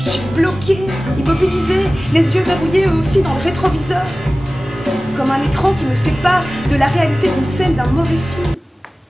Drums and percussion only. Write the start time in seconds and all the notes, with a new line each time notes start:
0.05 snare, closed hi-hat
0.27 tambourine
0.46 closed hi-hat, tambourine
0.66 tambourine
0.85 snare, tambourine
1.06 floor tom
1.25 kick, crash, tambourine
1.65 ride
1.86 kick
2.05 ride, tambourine
2.45 snare, ride
2.85 kick, ride, tambourine
3.06 kick
3.25 ride
3.64 kick, ride, tambourine
3.86 tambourine
4.06 ride
4.26 kick
4.45 ride, tambourine
4.85 snare, ride
5.25 ride, tambourine
5.46 kick
5.65 ride
6.04 kick, ride, tambourine
6.45 ride
6.65 kick
6.85 ride, tambourine
7.24 snare, ride
7.64 kick, ride, tambourine
7.85 kick
8.05 ride
8.44 kick, ride, tambourine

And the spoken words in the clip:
suis bloquée, immobilisée, les yeux verrouillés eux aussi dans le rétroviseur. Comme un écran qui me sépare de la réalité d'une scène d'un mauvais film.